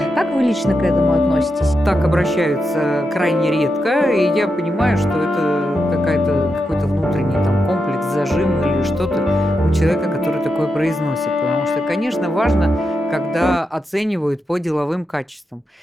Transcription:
Already playing: grand piano F3 A3 D4 E4 A4
0.00 tenor saxophone E4
0.64 analog synth bass C2, tenor saxophone D4
1.60 analog synth bass D2
1.90 analog synth bass D#2, grand piano F3 A3 D4 E4 A4
2.22 grand piano F3 A3 D4 E4 A4
2.56 tenor saxophone E4
3.19 grand piano F3 A3 D4 E4 A4, tenor saxophone C4
3.51 tenor saxophone D4
3.84 tenor saxophone C4
4.00 grand piano F3 A3 D4 E4 A4
4.17 tenor saxophone D4
4.46 grand piano F3 A3 D4 E4 A4
4.79 analog synth bass G1, grand piano G3 A#3 D4 F4 A4
5.10 tenor saxophone F4
5.75 analog synth bass F1, tenor saxophone D4
6.71 analog synth bass G1
7.03 analog synth bass G#1, grand piano G3 A#3 D4 F4 A4
7.34 analog synth bass G1, grand piano G3 A#3 D4 F4 A4
7.67 tenor saxophone F4
8.29 analog synth bass F1, grand piano G3 A#3 D4 F4 A4, tenor saxophone C4
8.62 tenor saxophone D4
8.94 tenor saxophone C4
9.10 grand piano G3 A#3 D4 F4 A4
9.25 analog synth bass G1, tenor saxophone D4
9.57 analog synth bass D#2, grand piano G3 A#3 D4 F4 A4
9.89 grand piano F3 A3 D4 E4 A4
10.22 tenor saxophone E4
10.85 tenor saxophone D4
12.11 grand piano F3 A3 D4 E4 A4
12.43 analog synth bass D2, grand piano F3 A3 D4 E4 A4
12.77 tenor saxophone E4
13.41 analog synth bass C2, grand piano F3 A3 D4 E4 A4, tenor saxophone C4

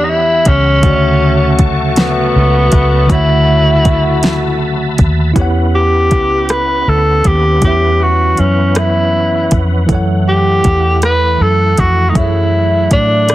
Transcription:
Already playing: fingered electric bass E2, tine electric piano E3 B3 G4 C#5 E5, horn section B3 C#4 G4 C#5, tonewheel organ G4 F#5 B5 E6
0.04 tenor saxophone D#4
0.10 tenor saxophone E4
0.45 fingered electric bass C#2, tenor saxophone C#4, kick, closed hi-hat
0.81 fingered electric bass D2, tine electric piano C#3 A3, horn section F#3 A3 C#4 F#4, tonewheel organ F#4 E5 A5 C#6, kick, closed hi-hat
0.85 tine electric piano F#4 C#5 D5
0.95 tine electric piano E5
1.59 kick, closed hi-hat
1.96 tenor saxophone B3, snare, closed hi-hat
2.36 fingered electric bass C#2
2.72 fingered electric bass C#2, kick, closed hi-hat
3.06 tine electric piano D3 A3, tonewheel organ B5, kick, closed hi-hat
3.10 tenor saxophone E4, tine electric piano F#4 C#5
3.15 tine electric piano F#5
3.85 kick, closed hi-hat
4.23 snare, closed hi-hat
4.98 fingered electric bass D#2, kick, closed hi-hat
5.33 tonewheel organ B3 C#4 E4 B4 F#5, tine electric piano B3 E4 G4, kick, closed hi-hat
5.40 tine electric piano C#5 F#5
5.75 tenor saxophone G4
6.11 fingered electric bass C#2, kick, closed hi-hat
6.49 tenor saxophone B4, cross-stick, closed hi-hat
6.88 fingered electric bass D2, tenor saxophone A4
7.24 fingered electric bass D#2, tenor saxophone G4, kick, closed hi-hat
7.60 fingered electric bass E2, tine electric piano E3 B3, kick, closed hi-hat
7.64 tine electric piano E4 C#5 E5, tenor saxophone G4
8.02 tenor saxophone F#4
8.37 fingered electric bass F#2, tenor saxophone C#4, closed hi-hat
8.75 tenor saxophone E4, cross-stick, closed hi-hat
9.51 fingered electric bass F2, kick, closed hi-hat
9.86 fingered electric bass F#2, tine electric piano E3 E4 A4, tonewheel organ A3 E4, kick, closed hi-hat
9.93 tine electric piano C#5 F#5
10.28 tenor saxophone G4
10.64 fingered electric bass E2, kick, closed hi-hat
11.02 tenor saxophone B4, cross-stick, closed hi-hat
11.41 fingered electric bass F#2, tenor saxophone A4
11.77 fingered electric bass F2, tenor saxophone F#4, kick, closed hi-hat
12.10 tine electric piano F#3, tenor saxophone D#4
12.15 fingered electric bass F#2, tine electric piano E4 G#4, tenor saxophone E4, kick, closed hi-hat
12.19 tine electric piano C#5 E5
12.23 tine electric piano A4
12.91 fingered electric bass A2, tenor saxophone D4, kick, closed hi-hat
13.29 cross-stick, closed hi-hat

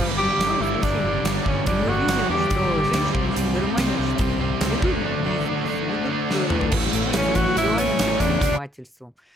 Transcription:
0.00 fingered electric bass G1, overdriven electric guitar G2 D3 G3
0.18 overdriven electric guitar G2 D3 G3, tenor saxophone G4
0.39 fingered electric bass G1, overdriven electric guitar G2 D3 G3, snare, closed hi-hat
0.60 fingered electric bass G1, overdriven electric guitar G2 D3 G3, tenor saxophone E4
0.83 fingered electric bass G1, overdriven electric guitar G2 D3 G3, tenor saxophone D4, kick, closed hi-hat
1.03 fingered electric bass G1, overdriven electric guitar G2 D3
1.07 overdriven electric guitar G3
1.24 fingered electric bass G1, overdriven electric guitar G2 D3 G3, snare, closed hi-hat
1.46 fingered electric bass G1, overdriven electric guitar G2 D3 G3, tenor saxophone C#4, kick
1.66 fingered electric bass G1, overdriven electric guitar G2 D3 G3, tenor saxophone D4, kick, closed hi-hat
1.87 fingered electric bass G1, overdriven electric guitar G2 D3 G3, tenor saxophone F#4
2.07 fingered electric bass G1, overdriven electric guitar G2 D3 G3, snare, closed hi-hat
2.29 fingered electric bass E2, overdriven electric guitar G2 D3 G3, tenor saxophone G4
2.50 fingered electric bass G1, overdriven electric guitar G2 D3 G3, kick, closed hi-hat
2.71 fingered electric bass G1, overdriven electric guitar G2 D3 G3
2.83 snare
2.92 fingered electric bass D2, overdriven electric guitar G2 D3 G3, snare, closed hi-hat
3.13 fingered electric bass C2, overdriven electric guitar C3 G3 C4, kick
3.34 fingered electric bass C2, overdriven electric guitar C3 G3 C4, closed hi-hat
3.55 overdriven electric guitar C3 G3 C4
3.77 fingered electric bass C2, overdriven electric guitar C3 G3 C4, snare, closed hi-hat
3.98 fingered electric bass C2, overdriven electric guitar C3 G3 C4
4.18 fingered electric bass C2, overdriven electric guitar C3 G3 C4, kick, closed hi-hat
4.38 fingered electric bass C2, overdriven electric guitar C3 G3 C4
4.61 fingered electric bass C#2, overdriven electric guitar C3 G3 C4, snare, closed hi-hat
4.82 fingered electric bass D2, overdriven electric guitar D3 A3 D4, kick
5.04 overdriven electric guitar D3 A3 D4
5.26 overdriven electric guitar D3 A3 D4
5.46 overdriven electric guitar D3 A3 D4
5.68 overdriven electric guitar D3 A3 D4
5.89 overdriven electric guitar D3 A3 D4
6.10 overdriven electric guitar D3 A3 D4
6.30 overdriven electric guitar D3 A3 D4, snare
6.50 overdriven electric guitar D3 A3, mid tom
6.54 overdriven electric guitar A3 D4
6.61 floor tom
6.72 fingered electric bass A1, overdriven electric guitar A2 E3 A3 C#4, kick, crash
6.76 overdriven electric guitar E4
6.93 fingered electric bass A1, overdriven electric guitar A3 C#4 E4, closed hi-hat
7.13 fingered electric bass A1, overdriven electric guitar E3 A3 C#4 E4, tenor saxophone C#4, snare, closed hi-hat
7.35 overdriven electric guitar A2 E3 A3 C#4 E4, tenor saxophone F#4, kick, closed hi-hat
7.56 fingered electric bass A1, overdriven electric guitar E3 A3 C#4 E4, tenor saxophone E4, closed hi-hat
7.78 overdriven electric guitar A3 C#4 E4, tenor saxophone C#4, closed hi-hat
7.99 fingered electric bass A1, overdriven electric guitar A2 E3 A3 C#4 E4, snare, closed hi-hat
8.20 fingered electric bass E2, overdriven electric guitar A3 C#4 E4, tenor saxophone D4, kick, closed hi-hat
8.41 fingered electric bass D2, overdriven electric guitar D3 A3 D4 F#4, kick, closed hi-hat

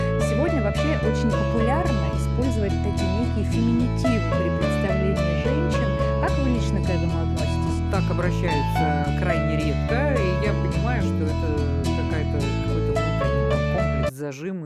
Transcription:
Already playing: fingered electric bass A1, twelve-string acoustic guitar A3 C#4 A4, grand piano C#5
0.19 fingered electric bass D2, twelve-string acoustic guitar D3 A3 D4 F#4, grand piano D5
0.47 fingered electric bass D2, twelve-string acoustic guitar D4 F#4, grand piano E5
0.52 twelve-string acoustic guitar A3
0.75 fingered electric bass D2, twelve-string acoustic guitar D3 A3 D4 F#4, grand piano D5
1.02 fingered electric bass D2, twelve-string acoustic guitar D4 F#4, grand piano B4
1.06 twelve-string acoustic guitar A3
1.30 fingered electric bass C#2, twelve-string acoustic guitar C#3 E3 A3 C#4 E4, grand piano C#5
1.57 fingered electric bass C#2, twelve-string acoustic guitar A3 C#4 E4, grand piano C#5
1.84 fingered electric bass C#2, twelve-string acoustic guitar C#3 E3 A3 C#4 E4
2.13 fingered electric bass C#2, twelve-string acoustic guitar A3 C#4 E4
2.40 fingered electric bass E1, twelve-string acoustic guitar E3
2.44 twelve-string acoustic guitar B3 E4 F#4
2.67 fingered electric bass E1, twelve-string acoustic guitar E4 F#4
2.71 twelve-string acoustic guitar E3 B3
2.95 fingered electric bass E1, twelve-string acoustic guitar E2 B2 E3 B3 E4 F#4
3.23 fingered electric bass E1, twelve-string acoustic guitar E3 B3 E4 F#4
3.51 fingered electric bass A1, twelve-string acoustic guitar A2 E3 A3 C#4 E4
3.79 fingered electric bass A1, twelve-string acoustic guitar A3 C#4 E4
4.04 fingered electric bass A1, twelve-string acoustic guitar A2 E3 A3 C#4 E4, grand piano E5
4.32 fingered electric bass E2, twelve-string acoustic guitar A3 C#4 E4, grand piano C#5
4.61 fingered electric bass D2, twelve-string acoustic guitar D3 A3 D4 F#4, grand piano D5
4.89 fingered electric bass D2, twelve-string acoustic guitar A3 D4 F#4, grand piano E5
5.16 fingered electric bass D2, twelve-string acoustic guitar D3 A3 D4 F#4, grand piano D5
5.44 fingered electric bass D2, twelve-string acoustic guitar A3 D4 F#4, grand piano B4
5.71 fingered electric bass C#2, twelve-string acoustic guitar C#3 E3 A3 C#4 E4, grand piano C#5
5.99 fingered electric bass C#2, twelve-string acoustic guitar A3 C#4 E4, grand piano C#5
6.27 fingered electric bass C#2, twelve-string acoustic guitar C#3 E3 A3 C#4 E4
6.55 fingered electric bass C#2, twelve-string acoustic guitar A3 C#4 E4
6.83 fingered electric bass E1, twelve-string acoustic guitar E3 B3 E4 F#4
7.09 fingered electric bass E1, twelve-string acoustic guitar E3 B3 E4 F#4
7.37 fingered electric bass E1, twelve-string acoustic guitar E2 B2 E3 B3 E4 F#4
7.66 fingered electric bass E1, twelve-string acoustic guitar E3 B3 E4 F#4
7.94 fingered electric bass A1, twelve-string acoustic guitar A2 E3 A3 C#4 E4
8.23 fingered electric bass A1, twelve-string acoustic guitar A3 C#4 E4
8.48 fingered electric bass A1, twelve-string acoustic guitar A2 E3 A3 C#4, grand piano A5
8.53 twelve-string acoustic guitar E4
8.76 fingered electric bass E2, twelve-string acoustic guitar C#4 E4, grand piano F#5
8.80 twelve-string acoustic guitar A3
9.04 fingered electric bass D2, twelve-string acoustic guitar D3 A3 D4 F#4
9.29 twelve-string acoustic guitar F#4, grand piano E5
9.34 fingered electric bass D2, twelve-string acoustic guitar A3 D4
9.60 fingered electric bass D2, twelve-string acoustic guitar D3 A3 D4 F#4
9.89 fingered electric bass D2, twelve-string acoustic guitar A3 D4 F#4, grand piano D5
10.15 fingered electric bass C#2, twelve-string acoustic guitar C#3 E3 A3 C#4 E4, grand piano C#5
10.44 fingered electric bass C#2, twelve-string acoustic guitar A3 C#4 E4
10.71 fingered electric bass C#2, twelve-string acoustic guitar C#3 E3 A3 C#4 E4
11.00 fingered electric bass F#2, twelve-string acoustic guitar A3 C#4 E4
11.27 fingered electric bass E1, twelve-string acoustic guitar E3 B3 E4 F#4
11.56 fingered electric bass E1, twelve-string acoustic guitar E3 B3 E4 F#4
11.84 fingered electric bass E1, twelve-string acoustic guitar E2 B2 E3 B3 E4 F#4
12.11 fingered electric bass E1, twelve-string acoustic guitar E3 B3 E4 F#4
12.38 fingered electric bass A1, twelve-string acoustic guitar A2 E3 A3
12.42 twelve-string acoustic guitar C#4 A4
12.66 fingered electric bass A1, twelve-string acoustic guitar A4
12.70 twelve-string acoustic guitar A3 C#4
12.95 fingered electric bass A1, twelve-string acoustic guitar A2 E3 A3 C#4 A4, grand piano E5
13.21 fingered electric bass C#2, twelve-string acoustic guitar A4, grand piano C#5
13.26 twelve-string acoustic guitar A3 C#4
13.51 fingered electric bass D2, twelve-string acoustic guitar D3 A3, grand piano D5
13.55 twelve-string acoustic guitar D4 F#4
13.78 fingered electric bass D2, twelve-string acoustic guitar D4 F#4, grand piano E5
13.83 twelve-string acoustic guitar A3
14.03 twelve-string acoustic guitar D3, grand piano D5

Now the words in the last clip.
сегодня вообще очень популярно использовать такие некие феминитивы при представлении женщин. Как вы лично к этому относитесь? Так обращаются крайне редко, и я понимаю, что это какая-то, какой-то внутренний там комплекс, зажим